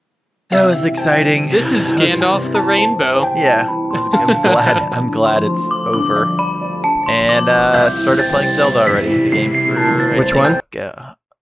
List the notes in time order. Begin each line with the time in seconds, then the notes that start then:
0.52 C2 G2 C3 E3 E5 G5
0.75 E3
0.97 C5 G5 A5
1.20 C5
1.43 C3
1.65 E3 B5
1.88 E3
2.10 C6
2.32 C3 C6
2.55 E3 A5
2.78 C5 A5
3.01 C5
3.22 C3 G5
3.45 E3 A5
3.68 E3 B5
3.91 C6
4.13 D2 A2 D3 F3 F5 A5
4.36 F3
4.58 D5 A5 B5
4.81 D5
5.04 D3
5.26 F3 C6
5.49 F3
5.71 D6
5.93 G2 D3 D6
6.16 F3 D5
6.39 D5 B5
6.61 D5
6.84 D3 A5
7.06 F3 C6
7.29 F3 D6
7.74 C2 C3 G3 E4 E5 G6, cajon slap, downlifter
7.97 E3, cajon slap
8.08 C2
8.19 C5 G5 A6, cajon slap
8.30 C2
8.42 C5
8.64 C3, cajon slap
8.87 E2 E3 B6, cajon slap
8.98 cajon slap
9.09 C3 E3, cajon slap
9.21 cajon slap
9.32 C3 C7, cajon slap
9.54 C3 A3 C7, cajon slap
9.66 cajon slap
9.76 E3 A5, cajon slap
9.88 C3, cajon slap
10.00 C5 A6, cajon slap
10.11 C2, cajon slap
10.22 C5
10.44 C3 G5 G6, cajon slap
10.56 G2